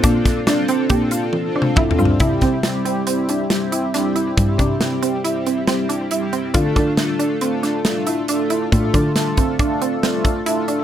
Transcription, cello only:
\new Staff \with { instrumentName = "Cello" } { \clef bass \time 5/4 \key c \mixolydian \tempo 4 = 138 bes,2 bes,2~ bes,8 g,8 | c8 c1 r8 | g,8 c1 r8 | d8 d1 r8 |
a,8 d1 r8 | }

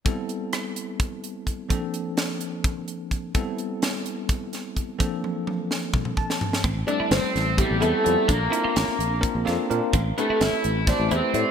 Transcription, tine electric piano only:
\new Staff \with { instrumentName = "Tine electric piano" } { \time 7/8 \key a \phrygian \tempo 4 = 128 << { r2. r8 | r2. r8 | r2. r8 | r2 r8 a''4 |
r2. r8 | r2. r8 | r2. r8 | } \\ { <g b c' e' a'>2.~ <g b c' e' a'>8 | <f bes c' d' a'>2.~ <f bes c' d' a'>8 | <g b c' e' a'>2.~ <g b c' e' a'>8 | <f bes c' d' a'>2.~ <f bes c' d' a'>8 |
r8 <g a c' e' a'>4. <g b c' e' a'>8 <g b c' e' a'>8 <g b c' e' a'>8 | r8 <bes c' d' f' bes'>4. <bes c' d' f' bes'>8 <bes c' d' f' a'>8 <bes c' d' f' bes'>8 | r8 <a c' e' g' b'>4. <a c' e' g' c''>8 <a c' e' g' b'>8 <a c' e' g' d''>8 | } >> }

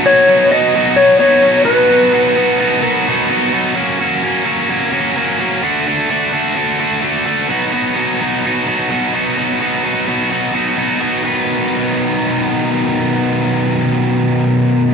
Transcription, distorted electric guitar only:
\new Staff \with { instrumentName = "Distorted electric guitar" } { \time 4/4 \key b \major \tempo 4 = 128 <b, fis b dis' fis'>8 <b, fis b dis' fis'>8 <b, fis b dis' fis'>8 <b, fis b dis' fis'>8 <b, fis b dis' fis'>8 <b, fis b dis' fis'>8 <b, fis b dis' fis'>8 <b, fis b dis' fis'>8 | <b, fis b dis' fis'>8 <b, fis b dis' fis'>8 <b, fis b dis' fis'>8 <b, fis b dis' fis'>8 <b, fis b dis' fis'>8 <b, fis b dis' fis'>8 <b, fis b dis' fis'>8 <b, fis b dis' fis'>8 | <fis ais cis' fis'>8 <fis ais cis' fis'>8 <fis ais cis' fis'>8 <fis ais cis' fis'>8 <fis ais cis' fis'>8 <fis ais cis' fis'>8 <fis ais cis' fis'>8 <fis ais cis' fis'>8 | <d a d' fis'>8 <d a d' fis'>8 <d a d' fis'>8 <d a d' fis'>8 <d a d' fis'>8 <d a d' fis'>8 <d a d' fis'>8 <d a d' fis'>8 |
<b, fis b dis' fis'>8 <b, fis b dis' fis'>8 <b, fis b dis' fis'>8 <b, fis b dis' fis'>8 <b, fis b dis' fis'>8 <b, fis b dis' fis'>8 <b, fis b dis' fis'>8 <b, fis b dis' fis'>8 | <b, fis b dis' fis'>8 <b, fis b dis' fis'>8 <b, fis b dis' fis'>8 <b, fis b dis' fis'>8 <b, fis b dis' fis'>8 <b, fis b dis' fis'>8 <b, fis b dis' fis'>8 <b, fis b dis' fis'>8 | <b, dis fis b dis' b'>1~ | <b, dis fis b dis' b'>1 | }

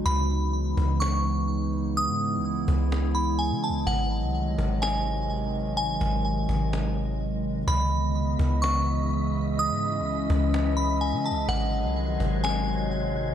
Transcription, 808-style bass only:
\new Staff \with { instrumentName = "808-style bass" } { \clef bass \time 4/4 \key cis \minor \tempo 4 = 126 cis,4. cis,2~ cis,8~ | cis,16 gis,8~ gis,32 cis,8~ cis,32 cis,4.~ cis,16 cis16. cis,16. | gis,,8. bis,,8. gis,,2~ gis,,16 a,,16~ | a,,32 gis,,16. gis,,4 gis,,2~ gis,,8 |
cis,4. cis,2~ cis,8~ | cis,16 gis,8~ gis,32 cis,8~ cis,32 cis,4.~ cis,16 cis16. cis,16. | gis,,8. bis,,8. gis,,2~ gis,,16 a,,16 | }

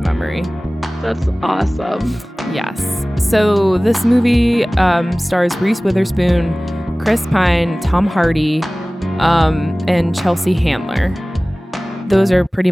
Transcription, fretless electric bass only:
\new Staff \with { instrumentName = "Fretless electric bass" } { \clef bass \time 4/4 \key fis \major \tempo 4 = 77 dis,8. dis,8. fis,16 r16 dis,16 r16 ais,,16 r8. fis,16 cis,16 | fis,8. fis,8. ais,16 r16 fis,16 r16 fis,,16 r8. ais,16 cis,16 | dis,8. dis,8. fis,16 r16 dis,16 r16 ais,,16 r8. fis,16 cis,16 | fis,8. fis,8. ais,16 r16 fis,16 r16 fis,,16 r8. ais,16 cis,16 | }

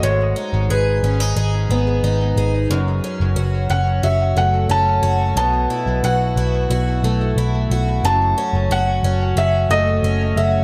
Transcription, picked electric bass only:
\new Staff \with { instrumentName = "Picked electric bass" } { \clef bass \time 4/4 \key fis \dorian \tempo 4 = 90 gis,,8 r16 gis,,16 gis,,8 gis,,8 gis,,8 gis,,8 gis,,8 gis,,8 | fis,,8 r16 fis,,16 fis,,8 fis,,8 fis,,8 fis,,8 fis,,8 fis,,8 | b,,8 r16 b,,16 b,,8 b,,8 b,,8 b,,8 b,,8 b,,8 | fis,,8 r16 fis,,16 fis,,8 fis,,8 fis,,8 fis,,8 fis,,8 fis,,8 | }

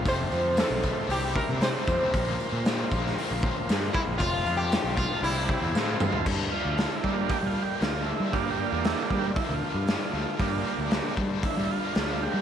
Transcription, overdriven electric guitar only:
\new Staff \with { instrumentName = "Overdriven electric guitar" } { \time 4/4 \key g \dorian \tempo 4 = 116 <f, c f a c'>4. <f, c f a c'>8 <c g c' e'>4. <c g c' e'>8 | <bes, f bes c' f'>4. <bes, f bes c' f'>2~ <bes, f bes c' f'>8 | <f, c f a c' f'>4. <f, c f a c' f'>8 <c g c' e'>4 <f a c' f'>4 | <g, d g bes d'>8 <g bes d'>8 <d g bes d'>8 <g bes d'>8 <g, d g bes d'>4 <d g bes d'>8 <g bes d'>8 |
<g, d g bes d'>8 <g bes d'>8 <d g bes d'>8 <g bes d'>8 <g, d g bes d'>4 <d g bes d'>8 <g bes d'>8 | <g, d g bes d'>8 <g bes d'>8 <d g bes d'>8 <g bes d'>8 <g, d g bes d'>4 <d g bes d'>8 <g bes d'>8 | }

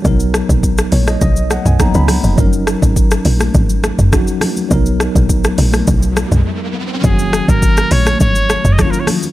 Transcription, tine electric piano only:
\new Staff \with { instrumentName = "Tine electric piano" } { \time 4/4 \key fis \major \tempo 4 = 103 << { r4. cis''16 dis''16 dis''8 fis''16 gis''16 ais''16 b''8. | r1 | r1 | r1 | } \\ { <fis b dis' ais'>2. <fis ais b dis'>4 | <fis cis' dis' ais'>2. <fis cis' dis' fis'>4 | <fis b dis' ais'>1 | <dis fis ais cis' fis'>2. <dis fis ais cis' e' eis'>4 | } >> }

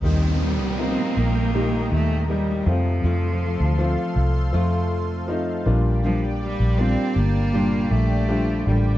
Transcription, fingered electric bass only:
\new Staff \with { instrumentName = "Fingered electric bass" } { \clef bass \time 4/4 \key bes \major \tempo 4 = 80 ees,8. c,8 r16 bes,,4 ees,4 f,8 | f,8. d,8 r16 c,8 f,4. bes,,8~ | bes,,8. bes,,8 r16 g,,4 bes,,4 a,,8 | }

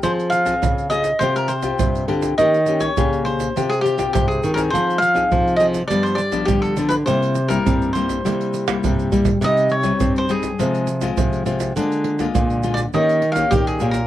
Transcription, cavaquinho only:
\new Staff \with { instrumentName = "Cavaquinho" } { \time 4/4 \key f \minor \tempo 4 = 102 c''8 f''4 ees''8 c''16 bes'16 c''4 r8 | ees''8. des''8. c''8. aes'16 g'8 g'16 aes'8 bes'16 | c''8 f''4 ees''8 d''16 c''16 d''8 g'16 a'8 b'16 | c''8. bes'8. c''2 r8 |
ees''8 des''8. c''16 aes'2 r8 | r4 \tuplet 3/2 { r4 d''8 ees''4 f''8 } g'16 aes'8 bes'16 | }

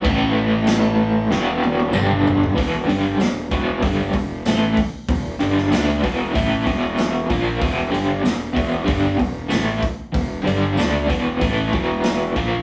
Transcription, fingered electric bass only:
\new Staff \with { instrumentName = "Fingered electric bass" } { \clef bass \time 4/4 \key e \minor \tempo 4 = 95 a,,2 e,,4 g,,4 | e,,8 g,,8 e,,8 e,,8 g,,8 e,,8 a,,8 r8 | e,,8 g,,8 d,8 e,,8 a,,8 e,,4 ais,,8 | e,,8 g,,8 e,,8 e,,8 g,,8 e,,8 a,,8 r8 |
e,,8 g,,8 d,8 e,,8 a,,8 e,,4 ais,,8 | }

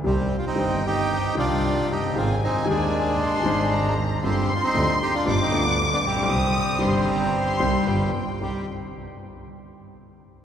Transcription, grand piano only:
\new Staff \with { instrumentName = "Grand piano" } { \clef bass \time 4/4 \key c \minor \tempo 4 = 115 << { <c, c ees g c' g'>8 r8 <g,, g, ees g c' g'>4. <c, c ees g c' g'>4. | <aes,, aes, ees aes c' aes'>8 r8 <ees,, ees, ees aes c' aes'>4. <aes,, aes, ees aes c' aes'>4. | <g,, g, d g c' f'>8 r8 <d, d g c' f'>8 r8 <g,, g, d g b f'>8 <d, d g b f'>4. | <c, c ees g c' g'>8 r8 <g,, g, ees g c' g'>4. <c, c ees g c' g'>8 <g,, g, d g b f'>8 r8 |
<c, g c' ees'>8 r2. r8 | } \\ { r2. r8 r32 f,,32 fis,,32 g,,32 | r1 | r2. r8 r32 a,,32 bes,,32 b,,32 | r1 |
r1 | } >> }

